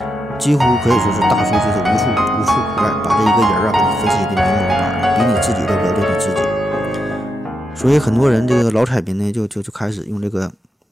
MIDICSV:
0, 0, Header, 1, 2, 480
1, 0, Start_track
1, 0, Tempo, 315789
1, 936, Time_signature, 3, 2, 24, 8
1, 7176, Tempo, 335758
1, 10056, Tempo, 351906
1, 12626, End_track
2, 0, Start_track
2, 0, Title_t, "Grand piano"
2, 0, Program_c, 0, 0
2, 0, Control_c, 0, 64, 127
2, 0, Note_on_c, 0, 37, 75
2, 0, Note_on_c, 0, 49, 56
2, 0, Note_on_c, 0, 57, 56
2, 0, Note_on_c, 0, 61, 59
2, 0, Note_on_c, 0, 73, 81
2, 0, Note_on_c, 0, 78, 109
2, 410, Note_off_c, 0, 49, 0
2, 410, Note_off_c, 0, 57, 0
2, 413, Note_off_c, 0, 61, 0
2, 454, Note_on_c, 0, 49, 56
2, 460, Note_on_c, 0, 61, 64
2, 467, Note_on_c, 0, 57, 61
2, 482, Control_c, 0, 64, 0
2, 491, Note_off_c, 0, 37, 0
2, 629, Note_off_c, 0, 73, 0
2, 681, Note_off_c, 0, 78, 0
2, 885, Note_off_c, 0, 49, 0
2, 889, Note_off_c, 0, 61, 0
2, 893, Note_off_c, 0, 57, 0
2, 917, Note_on_c, 0, 82, 127
2, 929, Note_on_c, 0, 78, 103
2, 947, Note_on_c, 0, 30, 80
2, 1229, Control_c, 0, 64, 127
2, 1368, Note_off_c, 0, 78, 0
2, 1376, Note_on_c, 0, 84, 122
2, 1389, Note_on_c, 0, 80, 88
2, 1395, Note_off_c, 0, 82, 0
2, 1396, Note_off_c, 0, 30, 0
2, 1404, Note_on_c, 0, 51, 59
2, 1405, Note_on_c, 0, 54, 59
2, 1411, Note_on_c, 0, 61, 65
2, 1840, Note_off_c, 0, 51, 0
2, 1841, Note_off_c, 0, 54, 0
2, 1844, Note_off_c, 0, 61, 0
2, 1846, Note_off_c, 0, 80, 0
2, 1849, Note_on_c, 0, 82, 117
2, 1875, Note_off_c, 0, 84, 0
2, 1881, Note_on_c, 0, 78, 102
2, 1884, Note_on_c, 0, 51, 63
2, 1890, Note_on_c, 0, 54, 60
2, 1896, Note_on_c, 0, 61, 69
2, 1912, Control_c, 0, 64, 0
2, 2073, Note_off_c, 0, 78, 0
2, 2095, Note_on_c, 0, 78, 106
2, 2109, Note_off_c, 0, 82, 0
2, 2117, Note_on_c, 0, 75, 89
2, 2310, Note_off_c, 0, 51, 0
2, 2314, Note_off_c, 0, 54, 0
2, 2317, Note_off_c, 0, 61, 0
2, 2326, Note_on_c, 0, 80, 126
2, 2327, Note_off_c, 0, 75, 0
2, 2344, Note_off_c, 0, 78, 0
2, 2350, Note_on_c, 0, 75, 103
2, 2359, Note_on_c, 0, 30, 84
2, 2632, Control_c, 0, 64, 127
2, 2789, Note_off_c, 0, 75, 0
2, 2810, Note_off_c, 0, 80, 0
2, 2812, Note_off_c, 0, 30, 0
2, 2816, Note_on_c, 0, 78, 126
2, 2827, Note_on_c, 0, 75, 97
2, 2838, Note_on_c, 0, 51, 60
2, 2851, Note_on_c, 0, 56, 58
2, 2853, Note_on_c, 0, 60, 63
2, 3265, Note_off_c, 0, 51, 0
2, 3272, Note_off_c, 0, 56, 0
2, 3273, Note_off_c, 0, 60, 0
2, 3273, Note_off_c, 0, 75, 0
2, 3296, Note_on_c, 0, 87, 127
2, 3301, Note_off_c, 0, 78, 0
2, 3319, Note_on_c, 0, 84, 100
2, 3329, Note_on_c, 0, 60, 67
2, 3330, Control_c, 0, 64, 0
2, 3330, Note_on_c, 0, 51, 59
2, 3333, Note_on_c, 0, 56, 64
2, 3751, Note_off_c, 0, 51, 0
2, 3751, Note_off_c, 0, 60, 0
2, 3753, Note_off_c, 0, 56, 0
2, 3759, Note_off_c, 0, 84, 0
2, 3767, Note_on_c, 0, 85, 127
2, 3781, Note_off_c, 0, 87, 0
2, 3783, Note_on_c, 0, 80, 103
2, 3791, Note_on_c, 0, 29, 86
2, 4056, Control_c, 0, 64, 127
2, 4221, Note_on_c, 0, 87, 124
2, 4224, Note_off_c, 0, 80, 0
2, 4236, Note_on_c, 0, 84, 90
2, 4244, Note_on_c, 0, 49, 56
2, 4245, Note_on_c, 0, 56, 66
2, 4247, Note_off_c, 0, 29, 0
2, 4249, Note_off_c, 0, 85, 0
2, 4262, Note_on_c, 0, 61, 63
2, 4688, Note_off_c, 0, 49, 0
2, 4688, Note_off_c, 0, 56, 0
2, 4697, Note_off_c, 0, 61, 0
2, 4698, Note_off_c, 0, 84, 0
2, 4714, Note_on_c, 0, 85, 127
2, 4725, Note_off_c, 0, 87, 0
2, 4736, Note_on_c, 0, 80, 97
2, 4747, Note_on_c, 0, 49, 61
2, 4750, Note_on_c, 0, 56, 62
2, 4761, Control_c, 0, 64, 0
2, 4764, Note_on_c, 0, 61, 69
2, 4959, Note_on_c, 0, 82, 123
2, 4966, Note_off_c, 0, 80, 0
2, 4973, Note_off_c, 0, 85, 0
2, 4974, Note_on_c, 0, 78, 98
2, 5178, Note_off_c, 0, 49, 0
2, 5179, Note_off_c, 0, 56, 0
2, 5187, Note_off_c, 0, 61, 0
2, 5200, Note_off_c, 0, 78, 0
2, 5202, Note_on_c, 0, 84, 124
2, 5210, Note_off_c, 0, 82, 0
2, 5227, Note_on_c, 0, 29, 88
2, 5227, Note_on_c, 0, 80, 87
2, 5499, Control_c, 0, 64, 127
2, 5666, Note_off_c, 0, 80, 0
2, 5682, Note_on_c, 0, 82, 125
2, 5685, Note_off_c, 0, 29, 0
2, 5687, Note_off_c, 0, 84, 0
2, 5703, Note_on_c, 0, 78, 97
2, 5718, Note_on_c, 0, 49, 64
2, 5718, Note_on_c, 0, 56, 66
2, 5728, Note_on_c, 0, 61, 69
2, 6156, Note_off_c, 0, 49, 0
2, 6156, Note_off_c, 0, 56, 0
2, 6162, Note_off_c, 0, 61, 0
2, 6163, Note_off_c, 0, 78, 0
2, 6177, Note_on_c, 0, 80, 115
2, 6187, Note_off_c, 0, 82, 0
2, 6190, Note_on_c, 0, 77, 92
2, 6206, Note_on_c, 0, 49, 64
2, 6207, Note_on_c, 0, 56, 64
2, 6212, Note_on_c, 0, 61, 68
2, 6217, Control_c, 0, 64, 0
2, 6638, Note_on_c, 0, 78, 120
2, 6642, Note_off_c, 0, 49, 0
2, 6643, Note_off_c, 0, 56, 0
2, 6646, Note_off_c, 0, 61, 0
2, 6649, Note_off_c, 0, 77, 0
2, 6649, Note_on_c, 0, 73, 88
2, 6665, Note_on_c, 0, 30, 89
2, 6677, Note_off_c, 0, 80, 0
2, 6938, Control_c, 0, 64, 127
2, 7122, Note_off_c, 0, 73, 0
2, 7141, Note_on_c, 0, 80, 114
2, 7150, Note_off_c, 0, 30, 0
2, 7152, Note_off_c, 0, 78, 0
2, 7165, Note_on_c, 0, 77, 94
2, 7177, Note_on_c, 0, 49, 65
2, 7179, Note_on_c, 0, 57, 56
2, 7181, Note_on_c, 0, 61, 70
2, 7605, Note_off_c, 0, 49, 0
2, 7606, Note_off_c, 0, 57, 0
2, 7607, Note_off_c, 0, 61, 0
2, 7613, Note_off_c, 0, 77, 0
2, 7618, Note_on_c, 0, 78, 120
2, 7631, Note_on_c, 0, 73, 92
2, 7636, Note_off_c, 0, 80, 0
2, 7640, Note_on_c, 0, 49, 63
2, 7645, Note_on_c, 0, 57, 53
2, 7648, Note_on_c, 0, 61, 61
2, 7672, Control_c, 0, 64, 0
2, 7857, Note_on_c, 0, 75, 109
2, 7859, Note_off_c, 0, 73, 0
2, 7864, Note_on_c, 0, 72, 79
2, 7870, Note_off_c, 0, 78, 0
2, 8061, Note_off_c, 0, 49, 0
2, 8063, Note_off_c, 0, 57, 0
2, 8065, Note_off_c, 0, 61, 0
2, 8073, Note_on_c, 0, 77, 96
2, 8085, Note_off_c, 0, 72, 0
2, 8091, Note_on_c, 0, 73, 73
2, 8095, Note_on_c, 0, 30, 81
2, 8099, Note_off_c, 0, 75, 0
2, 8400, Control_c, 0, 64, 127
2, 8539, Note_off_c, 0, 73, 0
2, 8542, Note_on_c, 0, 75, 106
2, 8556, Note_on_c, 0, 69, 79
2, 8560, Note_off_c, 0, 30, 0
2, 8564, Note_off_c, 0, 77, 0
2, 8564, Note_on_c, 0, 49, 55
2, 8575, Note_on_c, 0, 57, 53
2, 8578, Note_on_c, 0, 63, 62
2, 9014, Note_off_c, 0, 49, 0
2, 9020, Note_off_c, 0, 57, 0
2, 9021, Note_off_c, 0, 63, 0
2, 9025, Note_off_c, 0, 69, 0
2, 9026, Note_on_c, 0, 73, 98
2, 9051, Note_on_c, 0, 57, 55
2, 9051, Note_on_c, 0, 69, 82
2, 9053, Note_off_c, 0, 75, 0
2, 9053, Note_on_c, 0, 49, 57
2, 9064, Note_on_c, 0, 63, 59
2, 9096, Control_c, 0, 64, 0
2, 9493, Note_off_c, 0, 73, 0
2, 9505, Note_off_c, 0, 57, 0
2, 9506, Note_off_c, 0, 49, 0
2, 9512, Note_off_c, 0, 63, 0
2, 9514, Note_on_c, 0, 73, 104
2, 9520, Note_off_c, 0, 69, 0
2, 9533, Note_on_c, 0, 68, 83
2, 9538, Note_on_c, 0, 32, 71
2, 9870, Control_c, 0, 64, 127
2, 10003, Note_off_c, 0, 68, 0
2, 10025, Note_on_c, 0, 72, 75
2, 10026, Note_off_c, 0, 32, 0
2, 10029, Note_off_c, 0, 73, 0
2, 10043, Note_on_c, 0, 68, 57
2, 10052, Note_on_c, 0, 48, 51
2, 10058, Note_on_c, 0, 56, 53
2, 10058, Note_on_c, 0, 63, 55
2, 10505, Note_off_c, 0, 48, 0
2, 10509, Note_off_c, 0, 56, 0
2, 10509, Note_off_c, 0, 63, 0
2, 10558, Note_on_c, 0, 48, 49
2, 10565, Note_on_c, 0, 56, 50
2, 10571, Note_on_c, 0, 63, 56
2, 10574, Control_c, 0, 64, 0
2, 10991, Note_off_c, 0, 48, 0
2, 10996, Note_off_c, 0, 56, 0
2, 10999, Note_off_c, 0, 63, 0
2, 11037, Note_on_c, 0, 39, 69
2, 11342, Control_c, 0, 64, 127
2, 11499, Note_off_c, 0, 39, 0
2, 11513, Note_on_c, 0, 48, 51
2, 11518, Note_on_c, 0, 56, 49
2, 11520, Note_on_c, 0, 63, 50
2, 11941, Note_off_c, 0, 68, 0
2, 11952, Note_off_c, 0, 48, 0
2, 11954, Note_off_c, 0, 56, 0
2, 11955, Note_off_c, 0, 63, 0
2, 11987, Note_off_c, 0, 72, 0
2, 12011, Note_on_c, 0, 48, 51
2, 12013, Note_on_c, 0, 56, 49
2, 12017, Control_c, 0, 64, 0
2, 12020, Note_on_c, 0, 63, 58
2, 12429, Note_off_c, 0, 48, 0
2, 12430, Note_off_c, 0, 56, 0
2, 12434, Note_off_c, 0, 63, 0
2, 12468, Note_on_c, 0, 73, 93
2, 12480, Note_on_c, 0, 68, 69
2, 12484, Note_on_c, 0, 37, 63
2, 12626, Note_off_c, 0, 37, 0
2, 12626, Note_off_c, 0, 68, 0
2, 12626, Note_off_c, 0, 73, 0
2, 12626, End_track
0, 0, End_of_file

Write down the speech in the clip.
几乎可以说是大数据它无处无处不在，把这一个人啊给你分析的明明白白的，比你自己都了解你自己。所以很多人这个老彩民呢，就就就开始用这个